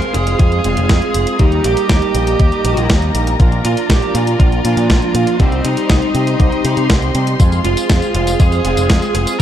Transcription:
Already playing: analog polysynth G#3 C4 F4 G#4, string section G#4 C5 F5 C6, lead electric guitar A#4
0.02 closed hi-hat
0.14 picked electric bass F1, lead electric guitar G#4, closed hi-hat
0.27 closed hi-hat
0.39 picked electric bass F2, lead electric guitar G#4, kick, closed hi-hat
0.52 closed hi-hat
0.64 picked electric bass F1, analog polysynth G#3 C4 F4 G#4, closed hi-hat
0.77 picked electric bass F1, closed hi-hat
0.89 picked electric bass F2, kick, snare, closed hi-hat
1.02 closed hi-hat
1.14 picked electric bass F1, closed hi-hat
1.27 closed hi-hat
1.39 picked electric bass D#2, analog polysynth G3 A#3 D#4 G4, lead electric guitar D#4, string section G4 A#4 D#5 A#5, kick, closed hi-hat
1.52 closed hi-hat
1.64 picked electric bass A#1, lead electric guitar G4, closed hi-hat
1.77 closed hi-hat
1.89 picked electric bass D#2, lead electric guitar G4, kick, snare, closed hi-hat
2.02 closed hi-hat
2.15 picked electric bass A#1, closed hi-hat
2.27 closed hi-hat
2.40 picked electric bass D#2, kick, closed hi-hat
2.52 closed hi-hat
2.65 picked electric bass A#1, closed hi-hat
2.77 picked electric bass A#1, closed hi-hat
2.90 picked electric bass D#2, kick, snare, closed hi-hat
3.02 closed hi-hat
3.15 picked electric bass A#1, analog polysynth G3 A#3 D#4 G4, closed hi-hat
3.27 closed hi-hat
3.40 picked electric bass A#1, analog polysynth F3 A#3 D4 F4, string section F4 D5, kick, closed hi-hat
3.52 closed hi-hat
3.65 picked electric bass A#2, lead electric guitar F4, closed hi-hat
3.77 closed hi-hat
3.89 picked electric bass A#1, lead electric guitar G4, kick, snare, closed hi-hat
4.02 closed hi-hat
4.15 picked electric bass A#2, lead electric guitar F4, closed hi-hat
4.27 closed hi-hat
4.40 picked electric bass A#1, lead electric guitar F4, kick, closed hi-hat
4.52 closed hi-hat
4.65 picked electric bass A#2, analog polysynth F3 A#3 D4 F4, closed hi-hat
4.77 picked electric bass A#2, closed hi-hat
4.90 picked electric bass A#1, kick, snare, closed hi-hat
5.02 closed hi-hat
5.15 picked electric bass A#2, closed hi-hat
5.27 closed hi-hat
5.39 picked electric bass C2, analog polysynth G3 C4 D#4 G4, lead electric guitar C4, string section G4 C5 D#5 C6, kick, closed hi-hat
5.52 closed hi-hat
5.65 picked electric bass C3, lead electric guitar D#4, closed hi-hat
5.77 closed hi-hat
5.90 picked electric bass C2, lead electric guitar D#4, kick, snare, closed hi-hat
6.02 closed hi-hat
6.15 picked electric bass C3, closed hi-hat
6.27 closed hi-hat
6.40 picked electric bass C2, kick, closed hi-hat
6.52 closed hi-hat
6.65 picked electric bass C3, closed hi-hat
6.77 picked electric bass C3, closed hi-hat
6.90 picked electric bass C2, kick, snare, closed hi-hat
7.02 closed hi-hat
7.15 picked electric bass C3, analog polysynth G3 C4 D#4 G4, closed hi-hat
7.27 closed hi-hat
7.40 picked electric bass F2, analog polysynth G#3 C4 F4 G#4, string section G#4 C5 F5, kick, closed hi-hat, tambourine
7.52 closed hi-hat, tambourine
7.65 picked electric bass F1, lead electric guitar F4, closed hi-hat
7.77 closed hi-hat, tambourine
7.90 picked electric bass F2, kick, snare, closed hi-hat, tambourine
8.02 closed hi-hat, tambourine
8.15 picked electric bass F1, lead electric guitar F4, closed hi-hat
8.27 closed hi-hat, tambourine
8.40 picked electric bass F2, lead electric guitar G#4, kick, closed hi-hat, tambourine
8.52 closed hi-hat, tambourine
8.64 picked electric bass F1, analog polysynth G#3 C4 F4 G#4, closed hi-hat
8.77 picked electric bass F1, closed hi-hat, tambourine
8.90 picked electric bass F2, kick, snare, closed hi-hat, tambourine
9.02 closed hi-hat, tambourine
9.15 picked electric bass F1, lead electric guitar G#4, closed hi-hat
9.27 closed hi-hat, tambourine

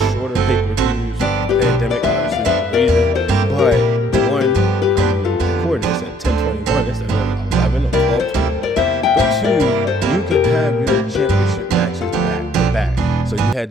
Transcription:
Already playing: upright bass G1
0.21 muted upright bass stroke
0.35 upright bass F#1, steel-string acoustic guitar D3 A3 C4 F#4 A4
0.77 upright bass A1, steel-string acoustic guitar D3 A3 C4 F#4 A4
1.19 upright bass G1, steel-string acoustic guitar D3 F3 B3 D4 G4, nylon-string guitar B4 D5
1.49 nylon-string guitar G4 B4
1.61 upright bass B1, steel-string acoustic guitar D3 F3 B3 D4 G4
1.90 nylon-string guitar B4 D5
2.03 upright bass D2, steel-string acoustic guitar D3 F3 B3 D4 G4, nylon-string guitar B4 E5
2.31 nylon-string guitar D5 F5
2.45 upright bass F2, steel-string acoustic guitar D3 F3 B3 D4 G4, nylon-string guitar B4 E5
2.73 nylon-string guitar A#4 D5
2.88 upright bass E2, steel-string acoustic guitar C3 G3 A#3 E4 G4
3.15 nylon-string guitar A4 C5
3.28 upright bass G2, steel-string acoustic guitar C3 G3 A#3 E4 G4
3.58 nylon-string guitar G4 A#4
3.71 upright bass A#2, steel-string acoustic guitar C3 G3 A#3 E4 G4
4.12 upright bass A2, steel-string acoustic guitar C3 G3 A#3 E4 G4, nylon-string guitar G4 C5
4.41 nylon-string guitar G4 B4
4.55 upright bass G2, steel-string acoustic guitar D3 F3 B3 D4 G4
4.82 nylon-string guitar G4 B4
4.97 upright bass F#2, steel-string acoustic guitar D3 F3 B3 D4 G4
5.25 nylon-string guitar F4 A4
5.40 upright bass F2, steel-string acoustic guitar D3 F3 B3 D4 G4
5.82 upright bass E2, steel-string acoustic guitar D3 F3 B3 D4 G4
6.10 muted upright bass stroke
6.24 upright bass D2, steel-string acoustic guitar D3 F3 C4 D4 A4
6.66 upright bass A1, steel-string acoustic guitar D3 F3 C4 D4 A4
7.09 upright bass G1, steel-string acoustic guitar D3 F3 B3 D4 G4
7.51 upright bass B1, steel-string acoustic guitar D3 F3 B3 D4 G4
7.92 upright bass C2, steel-string acoustic guitar C3 G3 A#3 E4 G4, nylon-string guitar A#4 D5
8.20 nylon-string guitar A4 C5, muted upright bass stroke
8.34 upright bass D2, steel-string acoustic guitar C3 G3 A#3 E4 G4
8.63 nylon-string guitar A#4 D5, muted upright bass stroke
8.76 upright bass E2, steel-string acoustic guitar C3 G3 A#3 E4 G4, nylon-string guitar C5 E5
9.03 nylon-string guitar E5 G5
9.17 upright bass A2, steel-string acoustic guitar C3 G3 A#3 E4 G4, nylon-string guitar C5 E5
9.44 nylon-string guitar A#4 D5
9.60 upright bass G2, steel-string acoustic guitar C3 G3 A#3 E4 G4
9.87 nylon-string guitar A4 C5
10.01 upright bass F2, steel-string acoustic guitar C3 G3 A#3 E4 G4
10.31 nylon-string guitar G4 A#4
10.44 upright bass A#2, steel-string acoustic guitar C3 G3 A#3 E4 G4
10.86 upright bass A2, steel-string acoustic guitar C3 G3 A#3 E4 G4, nylon-string guitar G4 C5
11.15 nylon-string guitar G4 B4, muted upright bass stroke
11.29 upright bass G2, steel-string acoustic guitar D3 F3 B3 D4 G4
11.57 muted upright bass stroke
11.70 upright bass F2, steel-string acoustic guitar D3 F3 B3 D4 G4
12.01 nylon-string guitar F4 A4
12.12 upright bass D2, steel-string acoustic guitar D3 F3 B3 D4 G4
12.54 upright bass B1, steel-string acoustic guitar D3 F3 B3 D4 G4
12.97 upright bass E1, steel-string acoustic guitar E3 B3 D4 G#4
13.38 upright bass G#1, steel-string acoustic guitar E3 B3 D4 G#4

